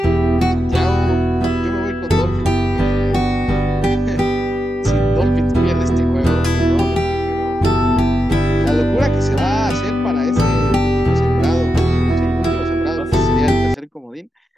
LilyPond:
<<
  \new Staff \with { instrumentName = "Steel-string acoustic guitar" } { \time 4/4 \key e \minor \tempo 4 = 87 g'8 fis'8 fis'4 e'4 a'8 g'8~ | g'8 fis'4 g'8 g'4. r8 | r4 d'16 e'8 g'16 g'4 a'8 g'8 | e'8 d'4 c'8 b4 a'8 g'8~ |
g'8 fis'8 fis'4 e'4 a'8 g'8 | }
  \new Staff \with { instrumentName = "Steel-string acoustic guitar" } { \time 4/4 \key e \minor <e, b, g b e'>8 <g b e' fis'>8 <e, b, g b e' fis'>8 <g b e' fis'>8 <g b e' fis'>4 <e, b, g b e' fis'>8 <g b e'>8 | <g, d g b d' g'>8 <g b d'>8 <g, d g b d'>8 <g b d' g'>8 <g b d' g'>4 <g, d g b d' g'>8 <g b d' g'>8 | <e, b, g b e' fis'>8 <g b e' fis'>8 <e, b, g b e' fis'>8 <g b e' fis'>8 <g b e'>4 <e, b, g b e' fis'>8 <g b e'>8 | <g, d g b d' g'>8 <g b d' g'>8 <g, d g b d' g'>8 <g d' g'>8 <g b d' g'>4 <g, d g b d' g'>8 <g b d' g'>8 |
<e, b, g b e'>8 <g b e' fis'>8 <e, b, g b e' fis'>8 <g b e' fis'>8 <g b e' fis'>4 <e, b, g b e' fis'>8 <g b e'>8 | }
  \new Staff \with { instrumentName = "Fingered electric bass" } { \clef bass \time 4/4 \key e \minor e,,4 e,,2 fis,,8 fis,,8 | g,,4 g,,2 a,,8 fis,,8 | e,,4 e,,2 fis,,8 fis,,8 | g,,4 g,,2 a,,8 fis,,8 |
e,,4 e,,2 fis,,8 fis,,8 | }
>>